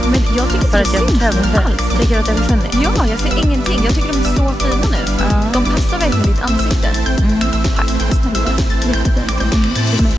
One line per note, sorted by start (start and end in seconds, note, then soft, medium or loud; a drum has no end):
0.00 0.24 A#1 loud
0.00 2.45 F3 medium
0.00 0.23 F3 medium
0.00 2.45 A#3 medium
0.00 0.23 A#3 medium
0.00 4.32 D4 medium
0.00 0.23 D4 medium
0.00 0.23 A#4 medium
0.00 0.23 D5 loud
0.00 0.23 D6 loud
0.00 closed hi-hat soft
0.14 kick loud
0.14 snare loud
0.14 closed hi-hat medium
0.26 0.47 A#1 loud
0.26 0.47 F3 loud
0.26 0.47 A#3 medium
0.26 0.47 D4 medium
0.26 0.47 A#4 medium
0.26 0.47 D5 loud
0.26 0.47 D6 loud
0.26 closed hi-hat soft
0.38 open hi-hat loud
0.50 0.59 A#1 medium
0.50 0.60 F3 medium
0.50 0.60 A#3 medium
0.50 0.60 D4 medium
0.50 0.60 A#4 medium
0.50 0.60 F5 medium
0.50 0.60 F6 medium
0.50 closed hi-hat soft
0.61 0.82 A#1 medium
0.61 0.77 F3 medium
0.61 0.77 A#3 medium
0.61 0.77 D4 medium
0.61 0.77 A#4 medium
0.61 0.77 D5 medium
0.61 0.77 D6 medium
0.61 kick loud
0.61 closed hi-hat medium
0.73 closed hi-hat soft
0.85 0.94 A#1 loud
0.85 0.94 F3 medium
0.85 0.94 A#3 medium
0.85 0.94 D4 medium
0.85 0.94 A#4 medium
0.85 0.94 D5 medium
0.85 0.94 D6 loud
0.85 open hi-hat loud
0.97 1.18 A#1 loud
0.97 1.17 F3 loud
0.97 1.17 A#3 medium
0.97 1.17 D4 medium
0.97 1.17 A#4 medium
0.97 1.17 D5 loud
0.97 1.17 D6 loud
0.97 closed hi-hat soft
1.08 kick loud
1.08 snare loud
1.08 closed hi-hat medium
1.20 1.41 A#1 medium
1.20 1.41 F3 loud
1.20 1.41 A#3 medium
1.20 1.41 D4 medium
1.20 1.41 A#4 medium
1.20 1.41 G5 loud
1.20 1.41 G6 loud
1.20 closed hi-hat soft
1.32 open hi-hat loud
1.43 1.53 A#1 medium
1.43 1.52 F3 loud
1.43 1.52 A#3 medium
1.43 1.52 D4 medium
1.43 1.52 A#4 medium
1.43 1.52 F5 loud
1.43 1.52 F6 loud
1.43 closed hi-hat soft
1.55 1.76 A#1 loud
1.55 1.76 F3 medium
1.55 1.76 A#3 medium
1.55 1.76 D4 medium
1.55 1.76 A#4 medium
1.55 1.76 F5 medium
1.55 1.76 F6 medium
1.55 kick loud
1.55 closed hi-hat medium
1.67 closed hi-hat soft
1.79 1.88 A#1 loud
1.79 1.88 F3 medium
1.79 1.88 A#3 medium
1.79 1.88 D4 medium
1.79 1.88 A#4 medium
1.79 1.88 D5 loud
1.79 1.88 D6 loud
1.79 finger snap medium
1.79 open hi-hat loud
1.90 2.11 A#1 loud
1.90 2.11 F3 medium
1.90 2.11 A#3 medium
1.90 2.11 D4 medium
1.90 2.11 A#4 medium
1.90 2.11 D5 loud
1.90 2.11 D6 loud
1.90 closed hi-hat soft
2.02 kick loud
2.02 snare loud
2.02 closed hi-hat medium
2.14 2.35 A#1 loud
2.14 2.34 F3 loud
2.14 2.34 A#3 medium
2.14 2.34 D4 medium
2.14 2.34 A#4 medium
2.14 2.34 D5 loud
2.14 2.34 D6 loud
2.14 closed hi-hat soft
2.25 open hi-hat loud
2.37 2.47 A#1 medium
2.37 2.47 F3 medium
2.37 2.47 A#3 medium
2.37 2.47 D4 medium
2.37 2.47 A#4 medium
2.37 2.47 F5 medium
2.37 2.47 F6 medium
2.37 closed hi-hat soft
2.49 2.70 G1 medium
2.49 2.65 G3 medium
2.49 6.20 G3 medium
2.49 2.65 B3 medium
2.49 6.20 B3 medium
2.49 2.65 D4 medium
2.49 2.65 B4 medium
2.49 2.65 D5 medium
2.49 2.65 D6 medium
2.49 kick loud
2.49 closed hi-hat medium
2.61 closed hi-hat soft
2.72 2.82 G1 loud
2.72 2.81 G3 medium
2.72 2.81 B3 medium
2.72 2.81 D4 medium
2.72 2.81 B4 medium
2.72 2.81 D5 loud
2.72 2.81 D6 loud
2.72 open hi-hat loud
2.84 3.05 G1 loud
2.84 3.05 G3 loud
2.84 3.05 B3 medium
2.84 3.05 D4 medium
2.84 3.05 B4 medium
2.84 3.05 D5 loud
2.84 3.05 D6 loud
2.84 closed hi-hat soft
2.96 kick loud
2.96 snare loud
2.96 closed hi-hat medium
3.07 3.29 G1 loud
3.07 3.28 G3 medium
3.07 3.28 B3 medium
3.07 3.28 D4 medium
3.07 3.28 B4 medium
3.07 3.28 F5 loud
3.07 3.28 F6 loud
3.07 closed hi-hat soft
3.19 open hi-hat loud
3.31 3.40 G1 medium
3.31 3.40 G3 loud
3.31 3.40 B3 medium
3.31 3.40 D4 medium
3.31 3.40 B4 medium
3.31 3.40 E5 loud
3.31 3.40 E6 loud
3.31 closed hi-hat soft
3.43 3.64 G1 loud
3.43 3.63 G3 medium
3.43 3.63 B3 medium
3.43 3.63 D4 medium
3.43 3.63 B4 medium
3.43 3.63 E5 medium
3.43 3.63 E6 medium
3.43 kick loud
3.43 closed hi-hat medium
3.54 closed hi-hat soft
3.66 3.76 G1 loud
3.66 3.75 G3 medium
3.66 3.75 B3 medium
3.66 3.75 D4 medium
3.66 3.75 B4 medium
3.66 3.75 D5 loud
3.66 3.75 D6 loud
3.66 finger snap medium
3.66 open hi-hat loud
3.78 3.99 G1 loud
3.78 3.98 G3 medium
3.78 3.98 B3 medium
3.78 3.98 D4 medium
3.78 3.98 B4 medium
3.78 3.98 D5 loud
3.78 3.98 D6 loud
3.78 closed hi-hat soft
3.89 kick loud
3.89 snare loud
3.89 closed hi-hat medium
4.01 4.22 G1 loud
4.01 4.22 G3 loud
4.01 4.22 B3 medium
4.01 4.22 D4 medium
4.01 4.22 B4 medium
4.01 4.22 D5 loud
4.01 4.22 D6 loud
4.01 closed hi-hat soft
4.13 open hi-hat loud
4.25 4.34 G1 medium
4.25 4.35 G3 medium
4.25 4.35 B3 medium
4.25 4.35 D4 medium
4.25 4.35 B4 medium
4.25 4.35 E5 medium
4.25 4.35 E6 medium
4.25 closed hi-hat soft
4.36 4.57 G1 loud
4.36 4.52 G3 medium
4.36 4.52 B3 medium
4.36 4.52 D4 medium
4.36 6.22 E4 medium
4.36 4.52 B4 medium
4.36 4.52 D5 medium
4.36 4.52 D6 medium
4.36 kick loud
4.36 closed hi-hat medium
4.48 closed hi-hat soft
4.60 4.69 G1 loud
4.60 4.69 G3 medium
4.60 4.69 B3 medium
4.60 4.69 D4 medium
4.60 4.69 B4 medium
4.60 4.69 D5 medium
4.60 4.69 D6 loud
4.60 open hi-hat loud
4.72 4.93 G1 loud
4.72 4.92 G3 loud
4.72 4.92 B3 medium
4.72 4.92 D4 medium
4.72 4.92 B4 medium
4.72 4.92 D5 loud
4.72 4.92 D6 loud
4.72 closed hi-hat soft
4.83 kick loud
4.83 snare loud
4.83 closed hi-hat loud
4.95 5.16 G1 loud
4.95 5.16 G3 loud
4.95 5.16 B3 medium
4.95 5.16 D4 medium
4.95 5.16 B4 medium
4.95 5.16 F5 loud
4.95 5.16 F6 loud
4.95 closed hi-hat soft
5.07 open hi-hat loud
5.18 5.28 G1 loud
5.18 5.27 G3 loud
5.18 5.27 B3 medium
5.18 5.27 D4 medium
5.18 5.27 B4 medium
5.18 5.27 E5 loud
5.18 5.27 E6 loud
5.18 closed hi-hat soft
5.30 5.51 G1 loud
5.30 5.51 G3 medium
5.30 5.51 B3 medium
5.30 5.51 D4 medium
5.30 5.51 B4 medium
5.30 5.51 E5 medium
5.30 5.51 E6 medium
5.30 kick loud
5.30 closed hi-hat medium
5.42 closed hi-hat soft
5.54 5.63 G1 loud
5.54 5.63 G3 medium
5.54 5.63 B3 medium
5.54 5.63 D4 medium
5.54 5.63 B4 medium
5.54 5.63 D5 loud
5.54 5.63 D6 loud
5.54 finger snap medium
5.54 open hi-hat loud
5.65 5.86 G1 loud
5.65 5.86 G3 medium
5.65 5.86 B3 medium
5.65 5.86 D4 medium
5.65 5.86 B4 medium
5.65 5.86 D5 loud
5.65 5.86 D6 loud
5.65 closed hi-hat soft
5.77 kick loud
5.77 snare loud
5.77 closed hi-hat medium
5.89 6.10 G1 loud
5.89 6.09 G3 loud
5.89 6.09 B3 medium
5.89 6.09 D4 medium
5.89 6.09 B4 medium
5.89 6.09 D5 loud
5.89 6.09 D6 loud
5.89 closed hi-hat soft
6.01 open hi-hat loud
6.12 6.22 G2 loud
6.12 6.22 G3 medium
6.12 6.22 B3 medium
6.12 6.22 D4 medium
6.12 6.22 B4 medium
6.12 6.22 E5 medium
6.12 6.22 E6 medium
6.12 closed hi-hat soft
6.24 6.45 A1 loud
6.24 10.17 E3 medium
6.24 9.95 A3 medium
6.24 6.40 A3 medium
6.24 10.17 C4 medium
6.24 6.40 C4 medium
6.24 6.40 E4 medium
6.24 6.40 C5 medium
6.24 6.40 E5 medium
6.24 6.40 E6 medium
6.24 kick loud
6.24 closed hi-hat loud
6.36 closed hi-hat soft
6.47 6.57 A1 loud
6.47 6.56 A3 medium
6.47 6.56 C4 medium
6.47 6.56 E4 medium
6.47 6.56 C5 medium
6.47 6.56 E5 loud
6.47 6.56 E6 loud
6.47 open hi-hat loud
6.59 6.80 A1 medium
6.59 6.80 A3 loud
6.59 6.80 C4 medium
6.59 6.80 E4 medium
6.59 6.80 C5 medium
6.59 6.80 E5 loud
6.59 6.80 E6 loud
6.59 closed hi-hat soft
6.71 kick loud
6.71 snare loud
6.71 closed hi-hat medium
6.82 7.04 A1 medium
6.82 7.03 A3 loud
6.82 7.03 C4 medium
6.82 7.03 E4 medium
6.82 7.03 C5 medium
6.82 7.03 A5 loud
6.82 7.03 A6 loud
6.82 closed hi-hat soft
6.94 open hi-hat loud
7.06 7.15 A1 loud
7.06 7.15 A3 loud
7.06 7.15 C4 medium
7.06 7.15 E4 medium
7.06 7.15 C5 medium
7.06 7.15 G5 loud
7.06 7.15 G6 loud
7.06 closed hi-hat soft
7.18 7.39 A1 loud
7.18 7.38 A3 medium
7.18 7.38 C4 medium
7.18 7.38 E4 medium
7.18 7.38 C5 medium
7.18 7.38 G5 medium
7.18 7.38 G6 medium
7.18 kick loud
7.18 closed hi-hat medium
7.29 closed hi-hat soft
7.41 7.51 A1 loud
7.41 7.50 A3 medium
7.41 7.50 C4 medium
7.41 7.50 E4 medium
7.41 7.50 C5 medium
7.41 7.50 E5 loud
7.41 7.50 E6 loud
7.41 finger snap medium
7.41 open hi-hat loud
7.53 7.74 A1 loud
7.53 7.73 A3 medium
7.53 7.73 C4 medium
7.53 7.73 E4 medium
7.53 7.73 C5 medium
7.53 7.73 E5 loud
7.53 7.73 E6 loud
7.53 closed hi-hat soft
7.64 kick loud
7.64 snare loud
7.64 closed hi-hat loud
7.76 7.97 A1 loud
7.76 7.97 A3 loud
7.76 7.97 C4 medium
7.76 7.97 E4 medium
7.76 7.97 C5 medium
7.76 7.97 E5 loud
7.76 7.97 E6 loud
7.76 closed hi-hat soft
7.88 open hi-hat loud
8.00 8.09 A1 loud
8.00 8.10 A3 medium
8.00 8.10 C4 medium
8.00 8.10 E4 medium
8.00 8.10 C5 medium
8.00 8.10 G5 medium
8.00 8.10 G6 medium
8.00 closed hi-hat soft
8.11 8.33 A1 loud
8.11 8.27 A3 medium
8.11 8.27 C4 medium
8.11 8.27 E4 medium
8.11 8.27 C5 medium
8.11 8.27 E5 medium
8.11 8.27 E6 medium
8.11 kick loud
8.11 closed hi-hat loud
8.23 closed hi-hat soft
8.35 8.44 A1 loud
8.35 8.44 A3 medium
8.35 8.44 C4 medium
8.35 8.44 E4 medium
8.35 8.44 C5 medium
8.35 8.44 E5 loud
8.35 8.44 E6 loud
8.35 open hi-hat loud
8.46 8.68 A1 medium
8.46 8.67 A3 loud
8.46 8.67 C4 medium
8.46 8.67 E4 medium
8.46 8.67 C5 medium
8.46 8.67 E5 loud
8.46 8.67 E6 loud
8.46 snare soft
8.46 closed hi-hat soft
8.58 kick loud
8.58 snare loud
8.58 closed hi-hat loud
8.70 8.91 A1 loud
8.70 8.91 A3 loud
8.70 8.91 C4 medium
8.70 8.91 E4 medium
8.70 8.91 C5 medium
8.70 8.91 A5 loud
8.70 8.91 A6 loud
8.70 closed hi-hat soft
8.82 open hi-hat loud
8.93 9.03 A1 medium
8.93 9.02 A3 loud
8.93 9.02 C4 medium
8.93 9.02 E4 medium
8.93 9.02 C5 medium
8.93 9.02 G5 loud
8.93 9.02 G6 loud
8.93 finger snap medium
8.93 closed hi-hat soft
9.05 9.26 A1 loud
9.05 9.26 A3 medium
9.05 9.26 C4 medium
9.05 9.26 E4 medium
9.05 9.26 C5 medium
9.05 9.26 G5 medium
9.05 9.26 G6 medium
9.05 kick loud
9.05 closed hi-hat loud
9.05 reverse cymbal medium
9.17 closed hi-hat soft
9.29 9.38 A1 loud
9.29 9.39 A3 medium
9.29 9.39 C4 medium
9.29 9.39 E4 medium
9.29 9.39 C5 medium
9.29 9.39 D5 medium
9.29 9.39 D6 loud
9.29 finger snap medium
9.29 open hi-hat loud
9.40 9.50 A1 loud
9.40 9.49 A3 medium
9.40 9.49 C4 medium
9.40 9.49 E4 medium
9.40 9.49 C5 medium
9.40 9.49 G5 medium
9.40 9.49 G6 medium
9.40 closed hi-hat soft
9.52 9.73 A1 medium
9.52 9.68 A3 medium
9.52 9.68 C4 medium
9.52 9.68 E4 medium
9.52 9.68 C5 medium
9.52 9.68 D5 loud
9.52 9.68 D6 loud
9.52 kick loud
9.52 snare loud
9.52 closed hi-hat loud
9.64 finger snap medium
9.64 closed hi-hat soft
9.75 9.97 A2 loud
9.75 9.96 A3 medium
9.75 9.96 C4 medium
9.75 9.96 E4 medium
9.75 9.96 C5 medium
9.75 9.96 A5 medium
9.75 9.96 A6 medium
9.75 open hi-hat loud
9.87 closed hi-hat soft
9.99 10.17 C2 loud
9.99 10.15 G3 medium
9.99 10.17 G3 medium
9.99 10.15 C4 medium
9.99 10.15 E4 medium
9.99 10.15 C5 medium
9.99 10.15 E5 medium
9.99 10.15 E6 medium
9.99 kick loud
9.99 closed hi-hat loud
9.99 crash medium
9.99 ride medium
10.11 closed hi-hat soft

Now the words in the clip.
Men jag tycker inte att det syns tömde. nu alls. Tycker du att det har försvunnit? Ja, jag ser ingenting. Jag tycker de är så fina nu. Ja. De passar verkligen ditt ansikte. Mm, tack, vad snäll du är. Jättefint. Mm, du med.